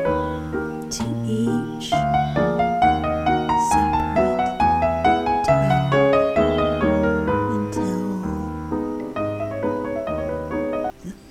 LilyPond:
<<
  \new Staff \with { instrumentName = "Grand piano" } { \time 4/4 \key gis \minor \tempo 4 = 132 b'4 ais'2 r4 | eis''8 fis''8 d''8 eis''8 fis''8 dis''8 fis''8 ais''8 | gis''8 a''8 e''8 fis''8 gis''8 e''8 fis''8 gis''8 | e''8 fis''8 cis''8 dis''8 e''8 dis''8 cis''8 ais'8 |
b'2.~ b'8 r8 | dis''8 e''16 cis''16 b'8 cis''16 e''16 dis''16 cis''16 b'8 cis''8 dis''16 fis''16 | }
  \new Staff \with { instrumentName = "Grand piano" } { \time 4/4 \key gis \minor dis,4 <dis ais g'>4 ais,4 <dis ais g'>4 | d,4 <eis ais gis'>4 dis,4 <dis ais fis'>4 | dis,4 <fis b fis'>4 e,4 <gis b e'>4 | cis,4 <gis cis' gis'>4 <dis, gis b gis'>4 <dis, g ais dis'>4 |
gis,4 <gis b dis'>4 dis,4 <gis b dis'>4 | gis,4 <gis b dis'>4 dis,4 <gis b dis'>4 | }
>>